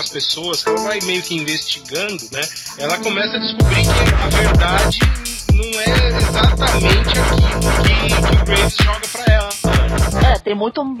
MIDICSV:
0, 0, Header, 1, 6, 480
1, 0, Start_track
1, 0, Key_signature, 0, "minor"
1, 0, Tempo, 472441
1, 1737, Time_signature, 4, 2, 24, 8
1, 10570, End_track
2, 0, Start_track
2, 0, Title_t, "Synth stab"
2, 0, Program_c, 0, 62
2, 676, Note_on_c, 0, 57, 80
2, 676, Note_on_c, 0, 64, 71
2, 676, Note_on_c, 0, 69, 94
2, 896, Note_off_c, 0, 57, 0
2, 896, Note_off_c, 0, 64, 0
2, 896, Note_off_c, 0, 69, 0
2, 10570, End_track
3, 0, Start_track
3, 0, Title_t, "Wobble bass"
3, 0, Program_c, 1, 39
3, 3658, Note_on_c, 1, 33, 103
3, 4121, Note_off_c, 1, 33, 0
3, 4138, Note_on_c, 1, 31, 89
3, 4361, Note_off_c, 1, 31, 0
3, 4378, Note_on_c, 1, 33, 101
3, 4734, Note_off_c, 1, 33, 0
3, 4756, Note_on_c, 1, 33, 94
3, 4974, Note_off_c, 1, 33, 0
3, 5956, Note_on_c, 1, 33, 95
3, 6281, Note_off_c, 1, 33, 0
3, 6298, Note_on_c, 1, 33, 103
3, 6654, Note_off_c, 1, 33, 0
3, 6676, Note_on_c, 1, 33, 101
3, 6894, Note_off_c, 1, 33, 0
3, 6916, Note_on_c, 1, 33, 106
3, 7134, Note_off_c, 1, 33, 0
3, 7155, Note_on_c, 1, 33, 98
3, 7241, Note_off_c, 1, 33, 0
3, 7257, Note_on_c, 1, 33, 102
3, 7481, Note_off_c, 1, 33, 0
3, 7497, Note_on_c, 1, 33, 100
3, 7961, Note_off_c, 1, 33, 0
3, 7978, Note_on_c, 1, 31, 90
3, 8201, Note_off_c, 1, 31, 0
3, 8217, Note_on_c, 1, 33, 102
3, 8574, Note_off_c, 1, 33, 0
3, 8597, Note_on_c, 1, 33, 101
3, 8814, Note_off_c, 1, 33, 0
3, 9797, Note_on_c, 1, 33, 90
3, 10121, Note_off_c, 1, 33, 0
3, 10138, Note_on_c, 1, 33, 107
3, 10254, Note_off_c, 1, 33, 0
3, 10277, Note_on_c, 1, 36, 100
3, 10494, Note_off_c, 1, 36, 0
3, 10570, End_track
4, 0, Start_track
4, 0, Title_t, "Sub drop"
4, 0, Program_c, 2, 103
4, 3657, Note_on_c, 2, 60, 78
4, 5577, Note_off_c, 2, 60, 0
4, 10570, End_track
5, 0, Start_track
5, 0, Title_t, "Swell"
5, 0, Program_c, 3, 103
5, 2697, Note_on_c, 3, 60, 74
5, 3657, Note_off_c, 3, 60, 0
5, 10570, End_track
6, 0, Start_track
6, 0, Title_t, "Drums"
6, 62, Note_on_c, 9, 54, 75
6, 163, Note_off_c, 9, 54, 0
6, 201, Note_on_c, 9, 54, 33
6, 302, Note_off_c, 9, 54, 0
6, 302, Note_on_c, 9, 54, 46
6, 403, Note_off_c, 9, 54, 0
6, 441, Note_on_c, 9, 54, 24
6, 542, Note_off_c, 9, 54, 0
6, 542, Note_on_c, 9, 54, 83
6, 644, Note_off_c, 9, 54, 0
6, 681, Note_on_c, 9, 54, 33
6, 782, Note_off_c, 9, 54, 0
6, 782, Note_on_c, 9, 54, 48
6, 884, Note_off_c, 9, 54, 0
6, 921, Note_on_c, 9, 54, 23
6, 1022, Note_off_c, 9, 54, 0
6, 1022, Note_on_c, 9, 54, 75
6, 1123, Note_off_c, 9, 54, 0
6, 1160, Note_on_c, 9, 54, 32
6, 1262, Note_off_c, 9, 54, 0
6, 1262, Note_on_c, 9, 54, 45
6, 1363, Note_off_c, 9, 54, 0
6, 1401, Note_on_c, 9, 54, 23
6, 1502, Note_off_c, 9, 54, 0
6, 1502, Note_on_c, 9, 54, 78
6, 1603, Note_off_c, 9, 54, 0
6, 1641, Note_on_c, 9, 54, 35
6, 1742, Note_off_c, 9, 54, 0
6, 1742, Note_on_c, 9, 54, 45
6, 1843, Note_off_c, 9, 54, 0
6, 1881, Note_on_c, 9, 54, 22
6, 1982, Note_off_c, 9, 54, 0
6, 1982, Note_on_c, 9, 54, 75
6, 2083, Note_off_c, 9, 54, 0
6, 2121, Note_on_c, 9, 54, 33
6, 2222, Note_off_c, 9, 54, 0
6, 2222, Note_on_c, 9, 54, 43
6, 2324, Note_off_c, 9, 54, 0
6, 2361, Note_on_c, 9, 54, 23
6, 2462, Note_off_c, 9, 54, 0
6, 2462, Note_on_c, 9, 54, 78
6, 2564, Note_off_c, 9, 54, 0
6, 2601, Note_on_c, 9, 54, 35
6, 2702, Note_off_c, 9, 54, 0
6, 2702, Note_on_c, 9, 54, 45
6, 2804, Note_off_c, 9, 54, 0
6, 2841, Note_on_c, 9, 54, 21
6, 2942, Note_off_c, 9, 54, 0
6, 2942, Note_on_c, 9, 54, 75
6, 3044, Note_off_c, 9, 54, 0
6, 3081, Note_on_c, 9, 54, 31
6, 3183, Note_off_c, 9, 54, 0
6, 3657, Note_on_c, 9, 36, 122
6, 3657, Note_on_c, 9, 49, 100
6, 3662, Note_on_c, 9, 54, 48
6, 3759, Note_off_c, 9, 36, 0
6, 3759, Note_off_c, 9, 49, 0
6, 3764, Note_off_c, 9, 54, 0
6, 3796, Note_on_c, 9, 42, 55
6, 3801, Note_on_c, 9, 54, 24
6, 3897, Note_on_c, 9, 46, 111
6, 3898, Note_off_c, 9, 42, 0
6, 3902, Note_off_c, 9, 54, 0
6, 3902, Note_on_c, 9, 54, 84
6, 3999, Note_off_c, 9, 46, 0
6, 4004, Note_off_c, 9, 54, 0
6, 4036, Note_on_c, 9, 42, 70
6, 4041, Note_on_c, 9, 54, 35
6, 4138, Note_off_c, 9, 42, 0
6, 4138, Note_on_c, 9, 36, 122
6, 4139, Note_on_c, 9, 39, 123
6, 4142, Note_off_c, 9, 54, 0
6, 4142, Note_on_c, 9, 54, 46
6, 4239, Note_off_c, 9, 36, 0
6, 4241, Note_off_c, 9, 39, 0
6, 4243, Note_off_c, 9, 54, 0
6, 4281, Note_on_c, 9, 54, 24
6, 4378, Note_on_c, 9, 46, 108
6, 4382, Note_off_c, 9, 54, 0
6, 4382, Note_on_c, 9, 54, 82
6, 4479, Note_off_c, 9, 46, 0
6, 4484, Note_off_c, 9, 54, 0
6, 4516, Note_on_c, 9, 42, 71
6, 4521, Note_on_c, 9, 54, 35
6, 4618, Note_off_c, 9, 42, 0
6, 4618, Note_on_c, 9, 36, 116
6, 4622, Note_off_c, 9, 54, 0
6, 4622, Note_on_c, 9, 54, 47
6, 4719, Note_off_c, 9, 36, 0
6, 4724, Note_off_c, 9, 54, 0
6, 4756, Note_on_c, 9, 42, 39
6, 4761, Note_on_c, 9, 54, 23
6, 4857, Note_on_c, 9, 46, 108
6, 4858, Note_off_c, 9, 42, 0
6, 4862, Note_off_c, 9, 54, 0
6, 4862, Note_on_c, 9, 54, 76
6, 4959, Note_off_c, 9, 46, 0
6, 4963, Note_off_c, 9, 54, 0
6, 4996, Note_on_c, 9, 42, 66
6, 5000, Note_on_c, 9, 54, 33
6, 5097, Note_off_c, 9, 42, 0
6, 5098, Note_on_c, 9, 36, 117
6, 5099, Note_on_c, 9, 39, 126
6, 5102, Note_off_c, 9, 54, 0
6, 5102, Note_on_c, 9, 54, 47
6, 5199, Note_off_c, 9, 36, 0
6, 5201, Note_off_c, 9, 39, 0
6, 5203, Note_off_c, 9, 54, 0
6, 5236, Note_on_c, 9, 42, 56
6, 5240, Note_on_c, 9, 54, 22
6, 5337, Note_off_c, 9, 42, 0
6, 5337, Note_on_c, 9, 46, 114
6, 5341, Note_off_c, 9, 54, 0
6, 5341, Note_on_c, 9, 54, 84
6, 5438, Note_off_c, 9, 46, 0
6, 5443, Note_off_c, 9, 54, 0
6, 5476, Note_on_c, 9, 42, 73
6, 5480, Note_on_c, 9, 54, 35
6, 5577, Note_off_c, 9, 42, 0
6, 5578, Note_on_c, 9, 36, 124
6, 5582, Note_off_c, 9, 54, 0
6, 5582, Note_on_c, 9, 54, 45
6, 5679, Note_off_c, 9, 36, 0
6, 5683, Note_off_c, 9, 54, 0
6, 5716, Note_on_c, 9, 42, 58
6, 5721, Note_on_c, 9, 54, 22
6, 5817, Note_on_c, 9, 46, 110
6, 5818, Note_off_c, 9, 42, 0
6, 5822, Note_off_c, 9, 54, 0
6, 5822, Note_on_c, 9, 54, 75
6, 5919, Note_off_c, 9, 46, 0
6, 5923, Note_off_c, 9, 54, 0
6, 5956, Note_on_c, 9, 42, 68
6, 5961, Note_on_c, 9, 54, 34
6, 6057, Note_off_c, 9, 42, 0
6, 6057, Note_on_c, 9, 36, 117
6, 6060, Note_on_c, 9, 39, 118
6, 6062, Note_off_c, 9, 54, 0
6, 6062, Note_on_c, 9, 54, 46
6, 6159, Note_off_c, 9, 36, 0
6, 6161, Note_off_c, 9, 39, 0
6, 6164, Note_off_c, 9, 54, 0
6, 6201, Note_on_c, 9, 54, 23
6, 6297, Note_on_c, 9, 36, 66
6, 6297, Note_on_c, 9, 46, 112
6, 6302, Note_off_c, 9, 54, 0
6, 6302, Note_on_c, 9, 54, 77
6, 6399, Note_off_c, 9, 36, 0
6, 6399, Note_off_c, 9, 46, 0
6, 6404, Note_off_c, 9, 54, 0
6, 6436, Note_on_c, 9, 42, 73
6, 6441, Note_on_c, 9, 54, 33
6, 6537, Note_on_c, 9, 36, 127
6, 6538, Note_off_c, 9, 42, 0
6, 6542, Note_off_c, 9, 54, 0
6, 6542, Note_on_c, 9, 54, 47
6, 6639, Note_off_c, 9, 36, 0
6, 6643, Note_off_c, 9, 54, 0
6, 6676, Note_on_c, 9, 42, 38
6, 6680, Note_on_c, 9, 54, 21
6, 6777, Note_off_c, 9, 42, 0
6, 6777, Note_on_c, 9, 46, 111
6, 6782, Note_off_c, 9, 54, 0
6, 6782, Note_on_c, 9, 54, 77
6, 6879, Note_off_c, 9, 46, 0
6, 6883, Note_off_c, 9, 54, 0
6, 6916, Note_on_c, 9, 42, 66
6, 6921, Note_on_c, 9, 54, 33
6, 7018, Note_off_c, 9, 42, 0
6, 7018, Note_on_c, 9, 36, 127
6, 7020, Note_on_c, 9, 39, 127
6, 7022, Note_off_c, 9, 54, 0
6, 7022, Note_on_c, 9, 54, 44
6, 7119, Note_off_c, 9, 36, 0
6, 7121, Note_off_c, 9, 39, 0
6, 7124, Note_off_c, 9, 54, 0
6, 7156, Note_on_c, 9, 42, 56
6, 7161, Note_on_c, 9, 54, 21
6, 7257, Note_on_c, 9, 46, 111
6, 7258, Note_off_c, 9, 42, 0
6, 7262, Note_off_c, 9, 54, 0
6, 7262, Note_on_c, 9, 54, 79
6, 7359, Note_off_c, 9, 46, 0
6, 7364, Note_off_c, 9, 54, 0
6, 7396, Note_on_c, 9, 42, 71
6, 7401, Note_on_c, 9, 54, 33
6, 7498, Note_off_c, 9, 42, 0
6, 7498, Note_on_c, 9, 36, 127
6, 7502, Note_off_c, 9, 54, 0
6, 7502, Note_on_c, 9, 54, 43
6, 7599, Note_off_c, 9, 36, 0
6, 7603, Note_off_c, 9, 54, 0
6, 7636, Note_on_c, 9, 42, 52
6, 7641, Note_on_c, 9, 54, 23
6, 7737, Note_on_c, 9, 46, 114
6, 7738, Note_off_c, 9, 42, 0
6, 7742, Note_off_c, 9, 54, 0
6, 7742, Note_on_c, 9, 54, 76
6, 7839, Note_off_c, 9, 46, 0
6, 7844, Note_off_c, 9, 54, 0
6, 7876, Note_on_c, 9, 42, 70
6, 7881, Note_on_c, 9, 54, 34
6, 7978, Note_off_c, 9, 42, 0
6, 7978, Note_on_c, 9, 36, 125
6, 7980, Note_on_c, 9, 39, 123
6, 7982, Note_off_c, 9, 54, 0
6, 7982, Note_on_c, 9, 54, 43
6, 8079, Note_off_c, 9, 36, 0
6, 8081, Note_off_c, 9, 39, 0
6, 8084, Note_off_c, 9, 54, 0
6, 8121, Note_on_c, 9, 54, 22
6, 8218, Note_on_c, 9, 46, 110
6, 8222, Note_off_c, 9, 54, 0
6, 8222, Note_on_c, 9, 54, 78
6, 8319, Note_off_c, 9, 46, 0
6, 8324, Note_off_c, 9, 54, 0
6, 8357, Note_on_c, 9, 42, 66
6, 8361, Note_on_c, 9, 54, 32
6, 8458, Note_off_c, 9, 42, 0
6, 8458, Note_on_c, 9, 36, 126
6, 8463, Note_off_c, 9, 54, 0
6, 8463, Note_on_c, 9, 54, 44
6, 8559, Note_off_c, 9, 36, 0
6, 8564, Note_off_c, 9, 54, 0
6, 8597, Note_on_c, 9, 42, 38
6, 8602, Note_on_c, 9, 54, 20
6, 8698, Note_off_c, 9, 42, 0
6, 8698, Note_on_c, 9, 46, 116
6, 8703, Note_off_c, 9, 54, 0
6, 8703, Note_on_c, 9, 54, 76
6, 8800, Note_off_c, 9, 46, 0
6, 8805, Note_off_c, 9, 54, 0
6, 8837, Note_on_c, 9, 42, 65
6, 8842, Note_on_c, 9, 54, 32
6, 8938, Note_off_c, 9, 42, 0
6, 8938, Note_on_c, 9, 36, 125
6, 8940, Note_on_c, 9, 39, 122
6, 8943, Note_off_c, 9, 54, 0
6, 9039, Note_off_c, 9, 36, 0
6, 9042, Note_off_c, 9, 39, 0
6, 9076, Note_on_c, 9, 42, 52
6, 9081, Note_on_c, 9, 54, 20
6, 9178, Note_off_c, 9, 42, 0
6, 9178, Note_on_c, 9, 46, 116
6, 9183, Note_off_c, 9, 54, 0
6, 9183, Note_on_c, 9, 54, 75
6, 9279, Note_off_c, 9, 46, 0
6, 9284, Note_off_c, 9, 54, 0
6, 9317, Note_on_c, 9, 42, 68
6, 9321, Note_on_c, 9, 54, 33
6, 9418, Note_off_c, 9, 42, 0
6, 9418, Note_on_c, 9, 36, 122
6, 9422, Note_off_c, 9, 54, 0
6, 9422, Note_on_c, 9, 54, 45
6, 9519, Note_off_c, 9, 36, 0
6, 9524, Note_off_c, 9, 54, 0
6, 9556, Note_on_c, 9, 42, 52
6, 9561, Note_on_c, 9, 54, 22
6, 9657, Note_on_c, 9, 46, 112
6, 9658, Note_off_c, 9, 42, 0
6, 9662, Note_off_c, 9, 54, 0
6, 9662, Note_on_c, 9, 54, 78
6, 9759, Note_off_c, 9, 46, 0
6, 9764, Note_off_c, 9, 54, 0
6, 9797, Note_on_c, 9, 42, 65
6, 9801, Note_on_c, 9, 54, 35
6, 9898, Note_off_c, 9, 42, 0
6, 9898, Note_on_c, 9, 36, 123
6, 9900, Note_on_c, 9, 39, 121
6, 9902, Note_off_c, 9, 54, 0
6, 9902, Note_on_c, 9, 54, 44
6, 9999, Note_off_c, 9, 36, 0
6, 10001, Note_off_c, 9, 39, 0
6, 10004, Note_off_c, 9, 54, 0
6, 10041, Note_on_c, 9, 54, 22
6, 10138, Note_on_c, 9, 36, 65
6, 10138, Note_on_c, 9, 46, 113
6, 10142, Note_off_c, 9, 54, 0
6, 10142, Note_on_c, 9, 54, 77
6, 10239, Note_off_c, 9, 36, 0
6, 10239, Note_off_c, 9, 46, 0
6, 10244, Note_off_c, 9, 54, 0
6, 10276, Note_on_c, 9, 42, 66
6, 10281, Note_on_c, 9, 54, 34
6, 10378, Note_off_c, 9, 42, 0
6, 10378, Note_on_c, 9, 36, 127
6, 10382, Note_off_c, 9, 54, 0
6, 10382, Note_on_c, 9, 54, 45
6, 10479, Note_off_c, 9, 36, 0
6, 10484, Note_off_c, 9, 54, 0
6, 10517, Note_on_c, 9, 42, 35
6, 10521, Note_on_c, 9, 54, 22
6, 10570, Note_off_c, 9, 42, 0
6, 10570, Note_off_c, 9, 54, 0
6, 10570, End_track
0, 0, End_of_file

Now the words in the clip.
as pessoas, que ela vai meio que investigando, né? Ela começa a descobrir que a verdade não é exatamente aquilo que, que o Graves joga pra ela, né? É, tem muito,